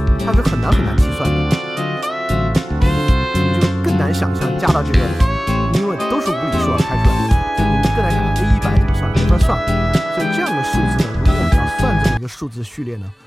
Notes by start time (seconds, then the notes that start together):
Already playing: C#2 C#4 E4 G4 A4
0.07 kick
0.19 A2 G3 C4 C#4, closed hi-hat
0.34 muted fingered electric bass stroke, kick
0.45 A1 E5, snare, closed hi-hat
0.62 snare
0.71 C#2 A2 G3 C4 C#4 G5, kick, closed hi-hat
0.97 D2 C4 F4 F#4 A4 D5, kick, closed hi-hat
1.24 D2 D3 F#3 C4 F4, closed hi-hat
1.51 snare, closed hi-hat
1.77 D3 F#3 C4 F4 D#5, closed hi-hat
2.02 E5, closed hi-hat
2.29 A1 D3 F#3 C4 F4, closed hi-hat
2.55 snare, closed hi-hat
2.70 D2
2.81 D3 F#3 C4 F4 C5, kick, open hi-hat
2.96 D3
3.08 C2, kick, closed hi-hat
3.23 muted fingered electric bass stroke
3.34 F#2 D3 F#3 C4 F4, closed hi-hat
3.61 snare, closed hi-hat
3.88 D3 F#3 C4 F4, closed hi-hat
4.14 closed hi-hat
4.41 D3 F#3 C4 F4, closed hi-hat
4.55 muted fingered electric bass stroke
4.67 D2, snare, closed hi-hat
4.84 snare
4.94 E2 D3 F#3 C4 F4, kick, open hi-hat
5.19 A1 C#4 E4 G4 C#5, kick, closed hi-hat
5.47 A1 A3 C#4 G4 C5, snare, closed hi-hat
5.74 snare, closed hi-hat
5.99 A3 C#4 G4 C5 D#5, closed hi-hat
6.26 E5, closed hi-hat
6.52 E2 A3 C#4 G4 C5, closed hi-hat
6.65 D5
6.78 A5, snare, closed hi-hat
6.93 A1
7.05 A3 C#4 G4 C5, kick, open hi-hat
7.19 A2
7.29 E1 D4 E4 G#4 B4 G#5, kick, closed hi-hat
7.46 muted fingered electric bass stroke
7.57 G#1 E3 G#3 D4 G4, closed hi-hat
7.83 snare, closed hi-hat
8.10 E3 G#3 D4 G4, closed hi-hat
8.36 closed hi-hat
8.50 kick
8.61 G1 E3 G#3 D4 G4 D5, closed hi-hat
8.77 kick
8.88 F#1 F#5, kick
9.14 E1 E3 G#3 D4 G4 G5, snare
9.29 kick
9.41 E1 E5, kick, closed hi-hat
9.67 E1 E3 G#3 D4 G4, closed hi-hat
9.94 snare, closed hi-hat
10.20 E3 G#3 D4 G4 G5, closed hi-hat
10.46 G#5, closed hi-hat
10.73 B1 E3 G#3 D4 G4, closed hi-hat
10.99 snare, closed hi-hat
11.14 E1
11.25 E3 G#3 D4 G4 E5, kick, open hi-hat
11.41 E2
11.52 D2 D4 E4 G#4 B4 G#5, kick, closed hi-hat
11.67 muted fingered electric bass stroke
11.78 G#1 E3 G#3 D4 G4, closed hi-hat
12.04 snare, closed hi-hat